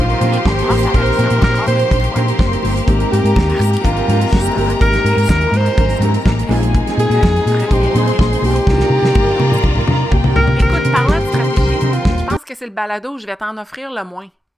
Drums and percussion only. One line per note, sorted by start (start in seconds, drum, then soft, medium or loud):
0.10 closed hi-hat soft
0.21 closed hi-hat medium
0.21 low conga medium
0.33 closed hi-hat medium
0.46 kick loud
0.46 snare loud
0.46 high conga medium
0.59 closed hi-hat medium
0.70 open hi-hat medium
0.70 high conga medium
0.83 closed hi-hat medium
0.94 kick loud
0.94 closed hi-hat medium
0.94 muted conga medium
1.06 closed hi-hat soft
1.19 closed hi-hat medium
1.30 closed hi-hat medium
1.42 kick loud
1.42 snare loud
1.42 high conga medium
1.55 closed hi-hat soft
1.67 closed hi-hat medium
1.67 muted conga medium
1.79 closed hi-hat medium
1.91 kick loud
1.91 closed hi-hat medium
1.91 low conga medium
2.04 closed hi-hat soft
2.16 closed hi-hat medium
2.16 low conga medium
2.28 closed hi-hat soft
2.39 kick loud
2.39 snare loud
2.39 high conga medium
2.53 closed hi-hat medium
2.63 open hi-hat medium
2.63 high conga medium
2.77 closed hi-hat medium
2.88 kick loud
2.88 closed hi-hat medium
2.88 muted conga medium
3.00 closed hi-hat soft
3.13 closed hi-hat medium
3.26 closed hi-hat soft
3.36 kick loud
3.36 snare loud
3.36 high conga medium
3.50 closed hi-hat medium
3.61 closed hi-hat medium
3.61 muted conga medium
3.73 closed hi-hat soft
3.84 kick loud
3.84 closed hi-hat medium
3.84 low conga medium
3.97 closed hi-hat soft
4.09 closed hi-hat medium
4.09 low conga medium
4.21 closed hi-hat medium
4.32 kick loud
4.32 snare loud
4.32 high conga medium
4.46 closed hi-hat medium
4.56 open hi-hat medium
4.56 high conga medium
4.70 closed hi-hat medium
4.81 kick loud
4.81 closed hi-hat medium
4.81 muted conga medium
4.93 snare soft
4.93 closed hi-hat soft
5.06 closed hi-hat medium
5.18 closed hi-hat medium
5.29 kick loud
5.29 snare loud
5.29 high conga medium
5.41 closed hi-hat medium
5.54 closed hi-hat medium
5.54 muted conga medium
5.66 closed hi-hat soft
5.78 kick loud
5.78 closed hi-hat medium
5.78 muted conga soft
5.78 low conga medium
5.90 closed hi-hat soft
6.02 closed hi-hat medium
6.02 low conga medium
6.14 closed hi-hat soft
6.25 kick loud
6.25 snare loud
6.25 high conga medium
6.39 closed hi-hat medium
6.49 open hi-hat medium
6.49 high conga medium
6.63 closed hi-hat soft
6.75 kick loud
6.75 closed hi-hat medium
6.75 muted conga medium
6.87 snare soft
6.87 closed hi-hat soft
6.99 closed hi-hat medium
7.11 closed hi-hat soft
7.23 kick loud
7.23 snare loud
7.23 high conga medium
7.36 closed hi-hat soft
7.47 closed hi-hat medium
7.47 muted conga medium
7.60 closed hi-hat medium
7.71 kick loud
7.71 closed hi-hat medium
7.71 muted conga soft
7.71 low conga medium
7.83 closed hi-hat soft
7.96 closed hi-hat medium
7.96 low conga medium
8.07 closed hi-hat medium
8.19 kick loud
8.19 snare loud
8.19 high conga medium
8.33 closed hi-hat medium
8.42 open hi-hat medium
8.42 high conga medium
8.56 closed hi-hat medium
8.67 kick loud
8.67 snare medium
8.67 muted conga medium
8.80 snare medium
9.05 snare medium
9.15 kick loud
9.15 high tom medium
9.15 high conga medium
9.40 high tom medium
9.40 muted conga medium
9.52 mid tom medium
9.64 kick loud
9.64 low conga medium
9.75 mid tom medium
9.88 mid tom loud
9.88 low conga medium
10.12 kick loud
10.12 mid tom loud
10.12 high conga medium
10.24 floor tom loud
10.36 floor tom loud
10.36 high conga medium
10.47 floor tom loud
10.59 kick loud
10.59 closed hi-hat medium
10.59 muted conga medium
10.72 snare soft
10.72 closed hi-hat soft
10.85 closed hi-hat medium
10.96 closed hi-hat medium
11.09 kick loud
11.09 snare loud
11.09 high conga medium
11.21 closed hi-hat soft
11.32 closed hi-hat medium
11.32 muted conga medium
11.44 closed hi-hat soft
11.56 kick loud
11.56 closed hi-hat medium
11.56 muted conga soft
11.56 low conga medium
11.69 closed hi-hat soft
11.81 closed hi-hat medium
11.81 low conga medium
11.93 closed hi-hat soft
12.05 kick loud
12.05 snare loud
12.05 high conga medium
12.18 closed hi-hat medium
12.30 closed hi-hat medium
12.30 high conga medium